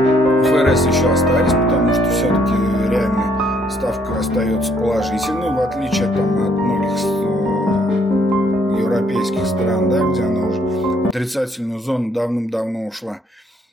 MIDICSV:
0, 0, Header, 1, 2, 480
1, 0, Start_track
1, 0, Key_signature, -2, "minor"
1, 0, Tempo, 815217
1, 388, Time_signature, 2, 2, 24, 8
1, 1354, Tempo, 874636
1, 1834, Tempo, 918836
1, 3274, Tempo, 881057
1, 3754, Tempo, 864553
1, 4714, Tempo, 839161
1, 6181, End_track
2, 0, Start_track
2, 0, Title_t, "Grand piano"
2, 0, Program_c, 0, 0
2, 0, Note_on_c, 0, 48, 82
2, 12, Control_c, 0, 64, 127
2, 34, Note_on_c, 0, 63, 59
2, 150, Note_on_c, 0, 72, 63
2, 222, Note_off_c, 0, 63, 0
2, 266, Note_on_c, 0, 75, 78
2, 340, Note_off_c, 0, 72, 0
2, 371, Note_off_c, 0, 48, 0
2, 385, Note_on_c, 0, 29, 68
2, 387, Note_off_c, 0, 75, 0
2, 390, Note_on_c, 0, 41, 77
2, 399, Control_c, 0, 64, 0
2, 477, Control_c, 0, 64, 127
2, 506, Note_on_c, 0, 63, 53
2, 623, Note_on_c, 0, 72, 58
2, 697, Note_off_c, 0, 63, 0
2, 745, Note_on_c, 0, 75, 74
2, 816, Note_off_c, 0, 72, 0
2, 849, Note_off_c, 0, 29, 0
2, 852, Note_off_c, 0, 41, 0
2, 864, Note_on_c, 0, 34, 77
2, 865, Note_off_c, 0, 75, 0
2, 874, Control_c, 0, 64, 0
2, 977, Control_c, 0, 64, 127
2, 988, Note_on_c, 0, 62, 53
2, 1107, Note_on_c, 0, 74, 75
2, 1182, Note_off_c, 0, 62, 0
2, 1238, Note_on_c, 0, 70, 50
2, 1305, Note_off_c, 0, 74, 0
2, 1340, Note_off_c, 0, 34, 0
2, 1355, Note_on_c, 0, 36, 68
2, 1359, Note_off_c, 0, 70, 0
2, 1366, Control_c, 0, 64, 0
2, 1448, Control_c, 0, 64, 127
2, 1473, Note_on_c, 0, 57, 47
2, 1594, Note_on_c, 0, 75, 47
2, 1665, Note_off_c, 0, 57, 0
2, 1713, Note_on_c, 0, 69, 53
2, 1787, Note_off_c, 0, 75, 0
2, 1835, Note_on_c, 0, 81, 59
2, 1905, Note_off_c, 0, 69, 0
2, 1950, Note_on_c, 0, 87, 65
2, 2023, Note_off_c, 0, 81, 0
2, 2070, Note_on_c, 0, 81, 46
2, 2141, Note_off_c, 0, 87, 0
2, 2188, Note_on_c, 0, 75, 49
2, 2262, Note_off_c, 0, 81, 0
2, 2290, Note_off_c, 0, 36, 0
2, 2309, Note_on_c, 0, 38, 55
2, 2310, Note_off_c, 0, 75, 0
2, 2320, Control_c, 0, 64, 0
2, 2411, Control_c, 0, 64, 127
2, 2431, Note_on_c, 0, 57, 43
2, 2551, Note_on_c, 0, 74, 43
2, 2625, Note_off_c, 0, 57, 0
2, 2668, Note_on_c, 0, 69, 45
2, 2744, Note_off_c, 0, 74, 0
2, 2788, Note_on_c, 0, 78, 53
2, 2863, Note_off_c, 0, 69, 0
2, 2909, Note_on_c, 0, 86, 56
2, 2984, Note_off_c, 0, 78, 0
2, 3029, Note_on_c, 0, 78, 49
2, 3107, Note_off_c, 0, 86, 0
2, 3155, Note_on_c, 0, 74, 40
2, 3226, Note_off_c, 0, 78, 0
2, 3254, Note_off_c, 0, 38, 0
2, 3263, Note_off_c, 0, 74, 0
2, 3271, Note_on_c, 0, 43, 54
2, 3271, Note_on_c, 0, 74, 51
2, 3286, Control_c, 0, 64, 0
2, 3366, Control_c, 0, 64, 127
2, 3393, Note_on_c, 0, 50, 42
2, 3393, Note_on_c, 0, 67, 46
2, 3466, Note_off_c, 0, 74, 0
2, 3509, Note_off_c, 0, 50, 0
2, 3516, Note_on_c, 0, 58, 44
2, 3517, Note_on_c, 0, 50, 39
2, 3586, Note_off_c, 0, 67, 0
2, 3630, Note_on_c, 0, 82, 51
2, 3708, Note_off_c, 0, 50, 0
2, 3708, Note_off_c, 0, 58, 0
2, 3748, Note_on_c, 0, 74, 46
2, 3825, Note_off_c, 0, 82, 0
2, 3873, Note_on_c, 0, 67, 45
2, 3946, Note_off_c, 0, 74, 0
2, 3994, Note_on_c, 0, 50, 41
2, 4068, Note_off_c, 0, 67, 0
2, 4111, Note_on_c, 0, 82, 42
2, 4112, Note_on_c, 0, 58, 39
2, 4188, Note_off_c, 0, 50, 0
2, 4213, Note_off_c, 0, 43, 0
2, 4230, Note_on_c, 0, 43, 54
2, 4232, Note_on_c, 0, 75, 45
2, 4234, Note_off_c, 0, 82, 0
2, 4235, Note_off_c, 0, 58, 0
2, 4248, Control_c, 0, 64, 0
2, 4344, Control_c, 0, 64, 127
2, 4349, Note_on_c, 0, 69, 41
2, 4350, Note_on_c, 0, 55, 36
2, 4426, Note_off_c, 0, 75, 0
2, 4464, Note_off_c, 0, 55, 0
2, 4473, Note_on_c, 0, 55, 44
2, 4473, Note_on_c, 0, 60, 43
2, 4545, Note_off_c, 0, 69, 0
2, 4590, Note_on_c, 0, 84, 54
2, 4666, Note_off_c, 0, 55, 0
2, 4666, Note_off_c, 0, 60, 0
2, 4709, Note_on_c, 0, 75, 43
2, 4785, Note_off_c, 0, 84, 0
2, 4826, Note_on_c, 0, 69, 44
2, 4906, Note_off_c, 0, 75, 0
2, 4947, Note_on_c, 0, 55, 41
2, 5023, Note_off_c, 0, 69, 0
2, 5065, Note_on_c, 0, 60, 38
2, 5065, Note_on_c, 0, 84, 46
2, 5144, Note_off_c, 0, 55, 0
2, 5170, Note_off_c, 0, 43, 0
2, 5184, Note_on_c, 0, 75, 50
2, 5187, Note_on_c, 0, 42, 50
2, 5191, Note_off_c, 0, 60, 0
2, 5191, Note_off_c, 0, 84, 0
2, 5206, Control_c, 0, 64, 0
2, 5287, Control_c, 0, 64, 127
2, 5311, Note_on_c, 0, 54, 39
2, 5313, Note_on_c, 0, 69, 44
2, 5383, Note_off_c, 0, 75, 0
2, 5426, Note_off_c, 0, 54, 0
2, 5435, Note_on_c, 0, 54, 41
2, 5436, Note_on_c, 0, 60, 39
2, 5507, Note_off_c, 0, 69, 0
2, 5554, Note_on_c, 0, 84, 56
2, 5627, Note_off_c, 0, 54, 0
2, 5628, Note_off_c, 0, 60, 0
2, 5676, Note_on_c, 0, 75, 43
2, 5746, Note_off_c, 0, 84, 0
2, 5792, Note_on_c, 0, 69, 43
2, 5867, Note_off_c, 0, 75, 0
2, 5908, Note_on_c, 0, 54, 42
2, 5986, Note_off_c, 0, 69, 0
2, 6028, Note_on_c, 0, 84, 44
2, 6029, Note_on_c, 0, 60, 39
2, 6104, Note_off_c, 0, 54, 0
2, 6128, Note_off_c, 0, 42, 0
2, 6148, Note_on_c, 0, 74, 50
2, 6149, Note_on_c, 0, 43, 57
2, 6152, Note_off_c, 0, 60, 0
2, 6152, Note_off_c, 0, 84, 0
2, 6167, Control_c, 0, 64, 0
2, 6181, Note_off_c, 0, 43, 0
2, 6181, Note_off_c, 0, 74, 0
2, 6181, End_track
0, 0, End_of_file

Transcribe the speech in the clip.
ФРС еще остались, потому что все-таки реально ставка остается положительной, в отличие там, от многих э, европейских стран, да, где она уже в отрицательную зону давным-давно ушла.